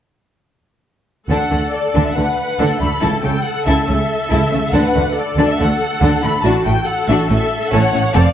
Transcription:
1.29 1.38 D2 soft
1.29 1.37 D3 soft
1.29 1.50 D4 soft
1.29 2.12 A4 soft
1.29 1.50 A4 soft
1.29 1.70 F#5 medium
1.50 1.60 D2 soft
1.50 1.59 D3 soft
1.50 1.58 A3 soft
1.50 1.59 D4 soft
1.73 2.05 D5 soft
1.94 2.03 D2 soft
1.94 2.03 D3 soft
1.94 2.14 D4 soft
1.94 2.14 A4 soft
2.06 2.17 E5 soft
2.16 2.25 D2 soft
2.16 2.24 D3 soft
2.16 2.24 A3 soft
2.16 2.24 D4 soft
2.16 2.59 B4 soft
2.16 2.81 F#5 soft
2.58 2.68 D2 soft
2.58 2.68 D3 soft
2.58 2.78 D4 soft
2.58 2.79 A4 soft
2.58 3.44 A4 soft
2.79 2.89 D2 soft
2.79 2.89 D3 soft
2.79 2.87 A3 soft
2.79 2.87 D4 soft
2.79 3.02 B5 medium
3.00 3.11 C#2 soft
3.00 3.10 C#3 soft
3.00 3.21 E4 soft
3.00 3.22 A4 soft
3.00 3.24 A5 soft
3.23 3.33 C#2 soft
3.23 3.32 C#3 soft
3.23 3.31 A3 soft
3.23 3.31 C#4 soft
3.23 3.44 G5 medium
3.45 4.71 A4 soft
3.45 3.67 F#5 medium
3.66 3.76 C#2 soft
3.66 3.75 C#3 soft
3.66 3.87 E4 soft
3.66 3.87 A4 medium
3.66 3.87 E5 medium
3.86 3.97 C#2 soft
3.86 3.97 C#3 soft
3.86 3.94 A3 soft
3.86 3.95 C#4 soft
3.86 4.72 E5 medium
4.29 4.39 C#2 medium
4.29 4.40 C#3 medium
4.29 4.50 E4 soft
4.29 4.50 A4 soft
4.51 4.60 C#2 soft
4.51 4.61 C#3 soft
4.51 4.59 A3 soft
4.51 4.59 C#4 soft
4.73 4.81 D2 medium
4.73 4.82 D3 medium
4.73 4.93 D4 medium
4.73 4.93 A4 medium
4.73 5.16 B4 medium
4.73 5.16 F#5 medium
4.95 5.03 D2 soft
4.95 5.04 D3 soft
4.95 5.03 A3 soft
4.95 5.03 D4 soft
5.16 6.42 A4 medium
5.16 5.48 D5 medium
5.36 5.44 D2 medium
5.36 5.45 D3 soft
5.36 5.58 D4 medium
5.36 5.58 A4 soft
5.51 5.60 E5 medium
5.59 5.67 D2 soft
5.59 5.67 D3 soft
5.59 5.68 A3 soft
5.59 5.68 D4 soft
5.59 6.23 F#5 medium
6.01 6.10 D2 medium
6.01 6.09 D3 medium
6.01 6.22 D4 medium
6.01 6.23 A4 soft
6.22 6.32 D2 soft
6.22 6.30 D3 soft
6.22 6.32 A3 soft
6.22 6.31 D4 soft
6.22 6.45 B5 medium
6.43 6.51 A1 medium
6.43 6.52 A2 medium
6.43 6.64 D4 soft
6.43 6.64 F#4 medium
6.43 6.87 F#4 medium
6.43 6.65 A5 medium
6.65 6.74 A1 soft
6.65 6.75 A2 soft
6.65 6.73 A3 soft
6.65 6.87 G5 medium
6.87 7.71 A4 medium
6.87 7.09 F#5 medium
7.08 7.16 A1 medium
7.08 7.16 A2 medium
7.08 7.29 D4 medium
7.08 7.29 F#4 medium
7.08 7.16 E5 medium
7.29 7.37 A1 soft
7.29 7.38 A2 soft
7.29 7.37 A3 soft
7.29 7.37 C#4 soft
7.29 7.72 E5 medium
7.71 7.81 A1 medium
7.71 7.81 A2 medium
7.71 7.92 C#4 medium
7.71 7.92 A4 medium
7.71 8.16 C#5 medium
7.71 8.16 F#5 medium
7.92 8.03 A1 soft
7.92 8.02 A2 soft
7.92 8.00 A3 soft
7.92 8.01 C#4 soft
8.14 8.24 F1 medium
8.14 8.24 F2 medium
8.14 8.33 C4 medium
8.14 8.33 A4 medium
8.14 8.33 D5 medium
8.14 8.33 F5 medium

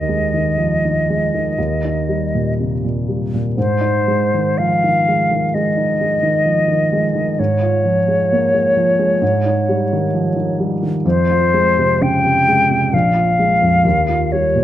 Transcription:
0.00 1.53 D#2 soft
0.00 0.23 D#4 soft
0.00 2.54 D#5 soft
0.09 0.48 G#3 soft
0.34 0.73 D#3 soft
0.58 0.83 F3 soft
0.85 1.24 D#3 soft
1.10 1.48 G#3 soft
1.34 1.58 D#3 soft
1.58 3.53 D#2 soft
1.84 2.23 D#4 soft
2.09 2.48 G3 soft
2.35 2.74 A#2 soft
2.60 2.84 C3 soft
2.84 3.23 A#2 soft
3.09 3.47 G3 soft
3.34 3.57 A#2 soft
3.56 5.51 G#2 soft
3.56 4.60 C5 medium
3.81 4.23 D#4 soft
4.08 4.49 G#3 soft
4.34 4.74 D#3 soft
4.58 4.84 F3 soft
4.58 5.56 F5 medium
4.84 5.22 D#3 soft
5.08 5.46 G#3 soft
5.31 5.68 D#3 soft
5.54 5.92 G#3 soft
5.54 7.41 D#5 medium
5.77 6.14 D#4 soft
6.01 6.37 G#3 soft
6.23 6.60 D#3 soft
6.46 6.69 F3 soft
6.68 7.06 D#3 soft
6.92 7.29 G#3 soft
7.15 7.38 D#3 soft
7.39 9.18 G#2 soft
7.39 10.58 C#5 medium
7.62 7.99 F4 soft
7.85 8.21 F3 soft
8.08 8.44 G#3 soft
8.32 8.54 A#3 soft
8.54 8.90 G#3 soft
8.77 9.13 F3 soft
8.99 9.22 G#3 soft
9.22 11.00 G#2 soft
9.45 9.82 D#4 soft
9.69 10.05 G3 soft
9.93 10.28 D#3 soft
10.14 10.36 F3 soft
10.36 10.72 D#3 soft
10.60 10.96 G3 soft
10.83 11.05 D#3 soft
11.05 12.90 F2 soft
11.05 12.04 C5 medium
11.31 11.69 F4 soft
11.54 11.92 G#3 soft
11.78 12.16 C3 soft
12.01 12.25 C#3 soft
12.01 12.95 G5 medium
12.25 12.61 C3 soft
12.48 12.84 G#3 soft
12.70 12.93 C3 soft
12.93 13.82 A#1 soft
12.93 14.34 F5 medium
13.15 13.52 F4 soft
13.39 13.76 G#3 soft
13.62 13.85 F2 soft
13.85 14.64 D#2 soft
14.08 14.46 F4 soft
14.32 14.64 G3 soft
14.32 14.64 C#5 soft
14.56 14.64 A#2 soft

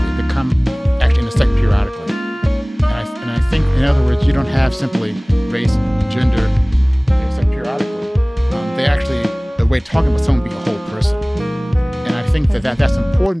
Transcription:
0.00 0.37 C#2 medium
0.00 1.08 F3 medium
0.00 1.09 G#3 medium
0.00 1.09 B3 medium
0.00 1.10 D#4 medium
0.00 0.37 F4 loud
0.29 ride medium
0.50 0.62 B1 medium
0.50 kick medium
0.50 ride soft
0.66 0.99 C#4 medium
0.66 snare loud
0.66 hi-hat pedal medium
0.66 ride medium
0.85 kick medium
1.01 1.16 C#2 medium
1.01 2.12 A#3 medium
1.01 ride medium
1.22 ride soft
1.35 1.79 F#1 loud
1.35 1.84 G#3 medium
1.35 1.85 A#3 medium
1.35 1.85 C#4 medium
1.35 1.86 F4 medium
1.35 kick loud
1.35 ride medium
1.71 kick medium
1.71 ride soft
1.93 ride soft
2.06 2.32 G#3 medium
2.06 2.33 A#3 medium
2.06 2.33 C#4 medium
2.06 2.34 F4 medium
2.06 snare loud
2.06 hi-hat pedal medium
2.06 ride medium
2.11 2.45 F4 loud
2.42 3.38 G#3 medium
2.42 3.39 A#3 medium
2.42 3.40 C#4 medium
2.42 2.61 C#4 medium
2.42 3.40 D#4 medium
2.42 kick medium
2.42 ride medium
2.79 3.19 D#4 loud
2.79 kick medium
2.79 ride medium
3.15 3.55 F4 medium
3.15 ride medium
3.36 3.48 F1 medium
3.36 kick loud
3.36 ride soft
3.51 3.78 F#1 medium
3.51 3.88 A#3 medium
3.51 snare loud
3.51 hi-hat pedal medium
3.51 ride medium
3.87 4.14 C#2 medium
3.87 4.55 G#3 medium
3.87 ride medium
4.08 ride soft
4.21 4.65 D#2 loud
4.21 4.70 F#3 medium
4.21 4.70 A#3 medium
4.21 4.71 C#4 medium
4.21 4.72 F4 medium
4.21 kick loud
4.21 ride medium
4.44 snare soft
4.57 5.02 F#3 medium
4.57 kick medium
4.57 ride medium
4.79 snare soft
4.79 ride soft
4.92 5.18 F#3 medium
4.92 5.19 A#3 medium
4.92 5.19 C#4 medium
4.92 5.20 D#4 medium
4.92 snare loud
4.92 hi-hat pedal medium
4.92 ride medium
5.16 snare soft
5.28 5.63 F#3 medium
5.28 5.64 A#3 medium
5.28 5.66 C#4 medium
5.28 5.66 D#4 medium
5.28 kick medium
5.28 ride medium
5.50 ride soft
5.64 5.81 G#1 loud
5.64 6.80 F#3 medium
5.64 6.81 A#3 medium
5.64 5.73 B3 medium
5.64 6.69 C4 medium
5.64 6.82 D#4 medium
5.64 kick medium
5.64 ride medium
5.73 6.84 C4 medium
5.86 5.98 G#1 medium
6.01 6.28 G#2 medium
6.01 ride medium
6.21 kick loud
6.21 ride soft
6.37 6.64 G#1 medium
6.37 snare loud
6.37 hi-hat pedal medium
6.37 ride medium
6.57 kick medium
6.72 6.99 C2 loud
6.72 ride medium
6.93 ride soft
7.07 7.35 C#2 medium
7.07 8.03 F3 medium
7.07 8.04 G#3 medium
7.07 8.04 C4 medium
7.07 7.40 C4 medium
7.07 8.05 D#4 medium
7.07 kick loud
7.07 ride medium
7.39 7.47 G3 medium
7.39 kick medium
7.46 8.16 G#3 medium
7.64 snare soft
7.64 ride medium
7.79 snare loud
7.79 hi-hat pedal soft
7.79 ride medium
8.02 snare soft
8.15 8.53 A#3 medium
8.15 kick medium
8.36 8.48 C2 medium
8.36 ride medium
8.50 9.46 F3 medium
8.50 9.46 G#3 medium
8.50 8.89 C4 loud
8.50 9.48 F4 medium
8.50 9.47 C5 medium
8.50 ride medium
8.87 9.14 C#2 medium
8.87 9.58 C#4 loud
8.87 kick medium
9.07 ride medium
9.23 snare loud
9.23 hi-hat pedal medium
9.23 ride medium
9.59 9.74 D#2 medium
9.59 kick medium
9.80 ride medium
9.92 10.21 C#2 medium
9.92 10.00 E3 medium
9.92 10.89 G#3 medium
9.92 10.33 G#3 medium
9.92 10.89 B3 medium
9.92 10.90 D#4 medium
9.92 kick loud
9.92 ride medium
9.99 10.92 F3 medium
10.28 11.02 F3 medium
10.28 kick medium
10.51 snare soft
10.51 ride medium
10.65 snare loud
10.65 hi-hat pedal soft
10.65 ride medium
10.88 snare soft
11.01 11.35 G#3 medium
11.01 kick medium
11.21 11.33 C#2 medium
11.21 ride medium
11.35 12.32 B2 medium
11.35 12.31 F3 medium
11.35 12.32 G#3 medium
11.35 12.33 D#4 medium
11.35 ride medium
11.40 11.71 A#3 loud
11.72 11.99 D#2 medium
11.72 12.41 B3 loud
11.72 kick medium
11.93 ride medium
12.09 snare loud
12.09 hi-hat pedal soft
12.09 ride medium
12.28 kick medium
12.44 12.71 F1 medium
12.44 kick medium
12.65 ride medium
12.77 13.07 F#1 loud
12.77 13.26 F3 medium
12.77 13.26 G#3 medium
12.77 13.26 A#3 medium
12.77 13.26 C#4 medium
12.77 13.19 C#4 loud
12.77 kick loud
12.77 ride medium
13.14 13.26 A#3 loud
13.14 kick medium

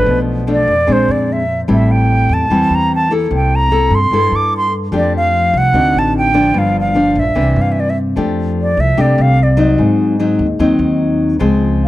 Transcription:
0.00 0.44 F3 medium
0.00 0.44 A3 medium
0.00 0.45 D4 medium
0.00 0.20 B4 medium
0.06 0.63 B1 medium
0.06 0.85 B2 soft
0.47 0.73 F3 soft
0.47 0.73 A3 soft
0.47 0.73 D4 medium
0.52 0.94 D5 medium
0.67 0.86 F2 medium
0.87 1.07 A#1 medium
0.87 1.66 A#2 soft
0.87 1.42 G#3 soft
0.87 1.42 C4 soft
0.87 1.42 D4 soft
0.92 1.13 C5 medium
1.08 1.65 F2 medium
1.08 1.34 D5 medium
1.32 1.61 E5 medium
1.68 2.25 A1 medium
1.68 2.47 A2 soft
1.68 2.46 G3 soft
1.68 2.46 C4 soft
1.68 2.46 E4 soft
1.73 1.93 E5 medium
1.91 2.35 G5 medium
2.29 2.48 E2 medium
2.33 2.76 A5 medium
2.50 2.69 E2 medium
2.50 3.29 E3 soft
2.50 3.08 G3 soft
2.50 3.08 C4 soft
2.50 3.08 E4 soft
2.70 3.27 E2 medium
2.75 2.93 A#5 medium
2.95 3.12 A5 medium
3.11 3.68 A#3 medium
3.11 3.68 E4 medium
3.11 3.69 A4 medium
3.31 3.87 C2 medium
3.31 4.10 C3 soft
3.36 3.57 G5 medium
3.55 3.96 A#5 medium
3.71 3.97 A#3 soft
3.71 3.97 E4 soft
3.71 3.98 A4 medium
3.91 4.10 G2 medium
3.95 4.37 C6 medium
4.11 4.30 G2 medium
4.11 4.91 G2 soft
4.11 4.67 A#3 soft
4.11 4.67 E4 soft
4.11 4.67 A4 medium
4.32 4.88 G2 medium
4.32 4.54 D6 medium
4.57 4.73 C6 medium
4.92 5.49 F2 medium
4.92 5.71 F3 soft
4.92 5.70 A3 soft
4.92 5.70 D4 soft
4.92 5.71 G4 soft
4.96 5.13 D5 medium
5.17 5.59 F5 medium
5.53 5.72 C2 medium
5.58 6.00 F#5 medium
5.73 5.92 D2 medium
5.73 6.53 D3 soft
5.73 6.31 C4 medium
5.73 6.31 D#4 soft
5.73 6.32 F#4 medium
5.94 6.51 A1 medium
5.99 6.16 A5 medium
6.17 6.60 G5 medium
6.34 6.92 F3 soft
6.34 6.92 A#3 soft
6.34 6.92 D4 medium
6.54 7.11 G1 medium
6.54 7.33 G2 soft
6.58 6.77 F5 medium
6.80 7.21 F5 medium
6.95 7.21 F3 soft
6.95 7.21 A#3 soft
6.95 7.21 D4 medium
7.15 7.34 A#1 medium
7.15 7.63 E5 medium
7.35 7.55 C2 medium
7.35 8.15 C3 soft
7.35 7.90 E3 soft
7.35 7.90 A#3 soft
7.35 7.90 D4 medium
7.56 8.13 G2 medium
7.61 7.73 F5 medium
7.72 7.82 E5 medium
7.80 7.91 D5 medium
7.90 7.98 E5 medium
8.16 8.73 F2 medium
8.16 8.95 F3 soft
8.16 8.71 A3 soft
8.16 8.71 D4 soft
8.16 8.71 G4 soft
8.61 8.82 D5 medium
8.77 8.96 C2 medium
8.77 9.02 E5 medium
8.97 9.16 C2 medium
8.97 9.77 C3 medium
8.97 9.38 A3 soft
8.97 9.38 D4 soft
8.97 9.38 G4 medium
8.97 9.23 D5 medium
9.18 9.75 C2 medium
9.18 9.45 F5 medium
9.43 9.81 D5 medium
9.57 10.15 F#3 medium
9.57 10.15 C4 medium
9.57 10.16 D#4 medium
9.78 10.35 G#2 medium
9.78 10.58 G#2 soft
10.20 10.45 F#3 soft
10.20 10.46 C4 soft
10.20 10.46 D#4 medium
10.39 10.58 D#2 medium
10.59 10.78 D#2 medium
10.59 11.39 D#3 medium
10.59 11.38 F#3 soft
10.59 11.37 C4 medium
10.59 11.38 D#4 medium
10.79 11.36 D#2 medium
11.39 11.88 C#2 medium
11.39 11.88 C#3 medium
11.39 11.88 F3 soft
11.39 11.88 G#3 medium
11.39 11.88 C4 medium
11.84 11.88 F5 medium

